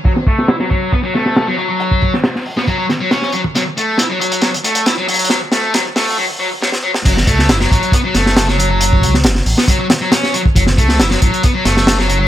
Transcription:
<<
  \new Staff \with { instrumentName = "Distorted electric guitar" } { \clef bass \time 4/4 \key fis \minor \tempo 4 = 137 fis16 r16 a8 e'16 fis16 fis8 b16 fis16 a8. fis16 fis16 fis16~ | fis8. r4 b16 fis16 fis16 r16 fis16 cis'8 fis16 r16 | fis16 r16 a8 e'16 fis16 fis8 fis16 r16 a8 e'16 fis16 fis8 | fis16 r16 a8 fis16 r16 a8 fis16 r16 fis16 r16 fis16 r16 fis16 r16 |
fis16 r16 a8 e'16 fis16 fis8 b16 fis16 a8. fis16 fis16 fis16~ | fis8. r4 b16 fis16 fis16 r16 fis16 cis'8 fis16 r16 | fis16 r16 a8 e'16 fis16 fis8 b16 fis16 a8. fis16 fis16 fis16 | }
  \new Staff \with { instrumentName = "Detuned saw bass" } { \clef bass \time 4/4 \key fis \minor r1 | r1 | r1 | r1 |
fis,,8 cis,8 fis,,8 a,,8 r8 fis,,4.~ | fis,,8 cis,8 fis,,8 a,,8 r2 | fis,,8 cis,8 fis,,8 a,,8 r8 fis,,4. | }
  \new DrumStaff \with { instrumentName = "Drums" } \drummode { \time 4/4 <hh bd>16 sn16 <hh bd>16 sn16 <hh sn>16 sn16 <hh bd>16 hh16 <hh bd>8 <hh sn>16 sn16 <hh sn>16 sn16 hh8 | hh16 bd16 <hh bd>16 sn16 <hh sn>16 sn16 hho16 sn16 <hh bd>8 <hh sn>8 <hh sn>16 sn16 hh16 bd16 | <hh sn>8 hh8 <hh sn>8 hh16 hh16 <hh sn>16 hh16 hh16 hh16 <hh sn>8 hh32 hh32 hh32 hh32 | <hh sn>8 <hh sn>8 <hh sn>8 <hho sn>8 r4 sn16 sn8 sn16 |
<cymc hh bd>16 sn16 <hh bd>16 sn16 <hh sn>16 sn16 <hh bd>16 hh16 <hh bd>8 <hh sn>16 sn16 <hh sn>16 sn16 hh8 | hh16 bd16 <hh bd>16 sn16 <hh sn>16 sn16 hho16 sn16 <hh bd>8 <hh sn>8 <hh sn>16 sn16 hh16 bd16 | <hh bd>16 sn16 <hh bd>16 sn16 <hh sn>16 sn16 <hh bd>16 hh16 <hh bd>8 <hh sn>16 sn16 <hh sn>16 sn16 hh8 | }
>>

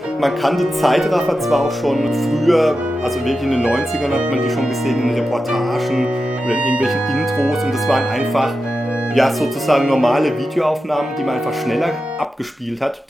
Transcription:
<<
  \new Staff \with { instrumentName = "Viola" } { \time 3/4 \key ees \minor \tempo 4 = 132 bes'8 d''8 ees''8 ees''8 ges''8 ees''8 | d''8 d''8 bes'4. d''8 | ces''8 ees''8 f''8 f''8 aes''8 f''8 | ees''8 ees''8 bes'4. r8 |
d''8 dis''4. bes''4 | aes''4. ges''8 aes''4 | ees''8 ges''8 aes''8 aes''8 f''8 ees''8 | f''4 ees''4 r4 |
ees'8 ges'4. bes'4 | }
  \new Staff \with { instrumentName = "Recorder" } { \time 3/4 \key ees \minor ees'8 f'8 ges'8 ges'8 bes'8 ges'8 | f'8 f'8 d'4. f'8 | f'8 ges'8 aes'8 aes'8 ces''8 aes'8 | bes'8 ges'8 ees'4. r8 |
f'8 fis'4. d''4 | ces''4. bes'8 ces''4 | aes'8 bes'8 d''8 ces''8 aes'8 ges'8 | aes'4 ges'4 r4 |
ges''2 ges''4 | }
  \new Staff \with { instrumentName = "Lute" } { \time 3/4 \key ees \minor <bes ees' ges'>2. | <bes d' f'>4 <bes d' f'>2 | <aes f'>2. | <bes ees' f'>4 <bes ees' f'>4 <bes d' f'>4 |
<b dis'>2. | <aes ces' ees'>2 <aes ces' ees'>4 | <aes bes ees'>4 <bes d'>2 | <bes ees'>4 <bes ees'>2 |
<bes ees'>2 <bes ees'>4 | }
  \new Staff \with { instrumentName = "Lute" } { \clef bass \time 3/4 \key ees \minor ees2. | bes,2. | f,2. | bes,2. |
b,2. | aes,2. | bes,2. | ees2~ ees8 r8 |
ees2. | }
  \new Staff \with { instrumentName = "Bassoon" } { \clef bass \time 3/4 \key ees \minor ges4 ges4 ges4 | f4 f2 | aes4 aes4 aes4 | ees4 ees4 d8 f8 |
fis2~ fis8 r8 | ces'2 ces'4 | aes4 bes4 bes8 aes8 | ges4 ges4. r8 |
bes2 bes4 | }
  \new Staff \with { instrumentName = "Cello" } { \clef bass \time 3/4 \key ees \minor ees2. | bes,2. | f,2. | bes,2. |
b,2. | aes,2. | bes,2. | ees2~ ees8 r8 |
ees2. | }
>>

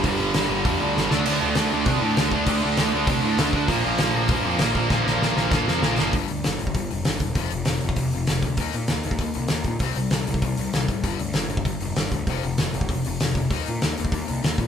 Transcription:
<<
  \new Staff \with { instrumentName = "Distorted electric guitar" } { \clef bass \time 4/4 \key d \dorian \tempo 4 = 196 <g, d g>8 <g, d g>8 <g, d g>8 <g, d g>8 <g, d g>8 <g, d g>8 <g, d g>8 <d a d'>8 | <d a d'>8 <d a d'>8 <d a d'>8 <d a d'>8 <d a d'>8 <d a d'>8 <d a d'>8 <d a d'>8 | <d a d'>8 <d a d'>8 <d a d'>8 <d a d'>8 <d a d'>8 <d a d'>8 <d a d'>8 <d a d'>8 | <bes, f bes>8 <bes, f bes>8 <bes, f bes>8 <bes, f bes>8 <bes, f bes>8 <bes, f bes>8 <bes, f bes>8 <bes, f bes>8 |
<bes, f bes>8 <bes, f bes>8 <bes, f bes>8 <bes, f bes>8 <bes, f bes>8 <bes, f bes>8 <bes, f bes>8 <bes, f bes>8 | r1 | r1 | r1 |
r1 | r1 | r1 | r1 | }
  \new Staff \with { instrumentName = "Distorted electric guitar" } { \clef bass \time 4/4 \key d \dorian <g, d g>2.~ <g, d g>8 <d a d'>8~ | <d a d'>2.~ <d a d'>8 <d a d'>8~ | <d a d'>2.~ <d a d'>8 r8 | <bes, f bes>1 |
<bes, f bes>1 | r1 | r1 | r1 |
r1 | r1 | r1 | r1 | }
  \new Staff \with { instrumentName = "Overdriven electric guitar" } { \clef bass \time 4/4 \key d \dorian <g, d g>8 <g, d g>8 <g, d g>8 <g, d g>8 <g, d g>8 <g, d g>8 <g, d g>8 <d a d'>8 | <d a d'>8 <d a d'>8 <d a d'>8 <d a d'>8 <d a d'>8 <d a d'>8 <d a d'>8 <d a d'>8 | <d a d'>8 <d a d'>8 <d a d'>8 <d a d'>8 <d a d'>8 <d a d'>8 <d a d'>8 <d a d'>8 | <bes, f bes>8 <bes, f bes>8 <bes, f bes>8 <bes, f bes>8 <bes, f bes>8 <bes, f bes>8 <bes, f bes>8 <bes, f bes>8 |
<bes, f bes>8 <bes, f bes>8 <bes, f bes>8 <bes, f bes>8 <bes, f bes>8 <bes, f bes>8 <bes, f bes>8 <bes, f bes>8 | <g, d g>8 <g, d>8 <g, d>8 <g, d>8 <g, d>8 <g, d>8 <g, d>8 <g, d>8 | <f, c f>8 <f, c>8 <f, c>8 <f, c>8 <f, c>8 <f, c>8 <f, c>8 <f, c>8 | <ees bes ees'>8 <ees bes>8 <ees bes>8 <ees bes>8 <ees bes>8 <ees bes>8 <ees bes>8 <ees bes>8 |
<c g c'>8 <c g>8 <c g>8 <c g>8 <c g>8 <c g>8 <c g>8 <c g>8 | <g, d g>8 <g, d>8 <g, d>8 <g, d>8 <g, d>8 <g, d>8 <g, d>8 <g, d>8 | <f, c f>8 <f, c>8 <f, c>8 <f, c>8 <f, c>8 <f, c>8 <f, c>8 <f, c>8 | <ees bes ees'>8 <ees bes>8 <ees bes>8 <ees bes>8 <ees bes>8 <ees bes>8 <ees bes>8 <ees bes>8 | }
  \new Staff \with { instrumentName = "Picked electric bass" } { \clef bass \time 4/4 \key d \dorian g,,8 g,,8 g,,8 g,,8 f,8 d,8 g,,8 d,8 | d,8 d,8 d,8 d,8 c8 a,8 d,8 d,8 | d,8 d,8 d,8 d,8 c8 a,8 d,8 d,8 | bes,,8 bes,,8 bes,,8 bes,,8 g,8 f,8 bes,,8 bes,,8 |
bes,,8 bes,,8 bes,,8 bes,,8 g,8 f,8 bes,,8 fis,,8 | g,,8 d,8 g,,8 g,,8 g,,8 f,,8 g,,8 e,,8 | f,,8 f,,8 f,,8 f,,8 f,,8 f,,8 f,,8 d,8 | ees,8 bes,8 ees,8 ees,8 ees,8 c,8 ees,8 bes,8 |
c,8 c,8 c,8 c,8 c,8 c,8 c,8 a,,8 | g,,8 d,8 g,,8 g,,8 g,,8 f,,8 g,,8 d,8 | f,,8 f,,8 f,,8 f,,8 f,,8 f,,8 f,,8 f,,8 | ees,8 bes,8 ees,8 ees,8 ees,8 c,8 ees,8 bes,8 | }
  \new DrumStaff \with { instrumentName = "Drums" } \drummode { \time 4/4 <hho bd>4 <hho sn>4 <hho bd>4 sn8 sn8 | <cymc hho>4 <hho sn>4 <hho bd>4 <hho sn>8 bd8 | <hho bd>4 <hho sn>4 <hho bd>4 <hho sn>8 bd8 | <hho bd>4 <hho sn>4 <hho bd>4 <hho sn>8 bd8 |
<bd sn>8 sn8 sn8 sn8 <bd sn>8 sn8 sn8 sn8 | <hho bd>8 hho8 <hho sn>8 hho16 bd16 <hho bd>8 hho8 <hho sn>8 <hho bd>8 | <hho bd>8 hho8 <hho sn>8 hho16 bd16 <hho bd>8 hho8 <hho sn>8 <hho bd>8 | <hho bd>8 hho8 <hho sn>8 hho16 bd16 <hho bd>8 hho8 <hho sn>8 <hho bd>8 |
<hho bd>8 hho8 <hho sn>8 hho16 bd16 <hho bd>8 hho8 <hho sn>8 <hho bd>8 | <hho bd>8 hho8 <hho sn>8 hho16 bd16 <hho bd>8 hho8 <hho sn>8 <hho bd>8 | <hho bd>8 hho8 <hho sn>8 hho16 bd16 <hho bd>8 hho8 <hho sn>8 <hho bd>8 | <hho bd>8 hho8 <hho sn>8 hho16 bd16 <hho bd>8 hho8 <hho sn>8 <hho bd>8 | }
>>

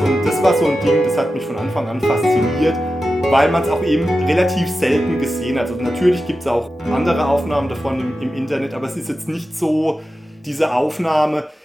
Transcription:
\new Staff \with { instrumentName = "Nylon-string guitar" } { \time 3/4 \key a \major \tempo 4 = 67 << { <e' gis'>16 <fis' a'>16 <gis' b'>16 <a' cis''>16 <gis' b'>4. <e' gis'>16 <d' fis'>16 | <b e'>8. <fis' a'>16 <gis' cis''>8 <gis' b'>8 <fis' a'>4 | <e' gis'>4 <b e'>4 <gis b>4 | <a, e a>2. | } \\ { <gis, e d'>4 <gis, e d'>4 <a, e cis'>4 | <e, gis d'>2 <fis, a cis'>4 | <e, b d'>4 <e, d'>4 <e, d'>4 | r2. | } >> }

